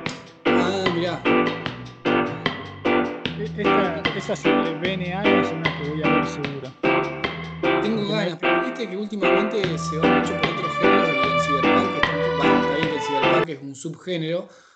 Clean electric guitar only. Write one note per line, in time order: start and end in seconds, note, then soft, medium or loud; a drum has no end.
0.46 0.59 F3 medium
0.46 0.59 B3 medium
0.46 0.59 D4 medium
0.46 0.60 G4 medium
1.25 1.39 F3 medium
1.25 1.39 B3 medium
1.25 1.39 D4 medium
1.25 1.39 G4 medium
1.46 muted clean electric guitar stroke soft
2.05 2.19 F3 medium
2.05 2.19 B3 medium
2.05 2.19 D4 medium
2.05 2.19 G4 medium
2.85 2.98 F3 medium
2.85 2.99 B3 medium
2.85 2.99 D4 medium
2.85 2.99 G4 medium
3.65 3.78 G3 medium
3.65 3.78 B3 medium
3.65 3.79 D4 medium
3.65 3.79 G4 loud
4.45 4.58 G3 medium
4.45 4.58 B3 medium
4.45 4.58 D4 medium
4.45 4.59 G4 medium
4.65 muted clean electric guitar stroke soft
5.24 5.38 G3 medium
5.24 5.38 B3 medium
5.24 5.38 D4 medium
5.24 5.38 G4 medium
6.04 6.17 G3 medium
6.04 6.18 B3 medium
6.04 6.18 D4 medium
6.04 6.18 G4 medium
6.84 6.97 F3 medium
6.84 6.97 C4 medium
6.84 6.98 E4 medium
6.84 6.98 G4 medium
7.64 7.77 F3 medium
7.64 7.77 C4 medium
7.64 7.78 E4 medium
7.64 7.78 G4 medium
7.84 muted clean electric guitar stroke soft
8.43 8.57 F3 medium
8.43 8.57 C4 medium
8.43 8.57 E4 medium
8.43 8.57 G4 medium
9.23 9.37 F3 medium
9.23 9.37 C4 medium
9.23 9.37 E4 loud
9.23 9.37 G4 medium
10.03 10.16 G3 medium
10.03 10.17 B3 medium
10.03 10.17 D4 medium
10.03 10.17 G4 loud
10.83 10.96 G3 medium
10.83 10.96 B3 medium
10.83 10.97 D4 medium
10.83 10.97 G4 medium
11.03 muted clean electric guitar stroke soft
11.63 11.76 G3 medium
11.63 11.76 B3 medium
11.63 11.77 D4 medium
11.63 11.77 G4 medium
12.42 12.56 G3 medium
12.42 12.56 B3 medium
12.42 12.56 D4 medium
12.42 12.57 G4 loud
13.22 13.36 F3 medium
13.22 13.36 C4 loud
13.22 13.36 E4 loud
13.22 13.36 G4 loud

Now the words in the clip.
Ah, mirá. E- Esta, esta sí, eh, BNA es una que voy a ver seguro. Tengo Porque ganas, porque viste que últimamente se va mucho por otros géneros y el cyberpunk está un poco. Va, está bien que el cyberpunk es un subgénero,